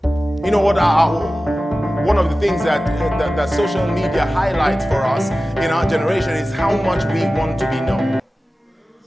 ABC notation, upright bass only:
X:1
M:4/4
L:1/16
Q:"Swing 16ths" 1/4=117
K:Dm
V:1 name="Upright bass" clef=bass
D,,2 z D,,2 z A,,,2 z D,,2 z2 A,,,2 z | D,,2 z D,,2 z A,,,2 z D,,2 z2 A,,,2 z | A,,,2 z A,,,2 z A,,2 z A,,,2 z2 A,,2 z | A,,,2 z A,,,2 z A,,2 z A,,,2 z2 A,,2 z |]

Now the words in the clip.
You know what? One of the things that, that, that social media highlights for us in our generation is how much we want to be known.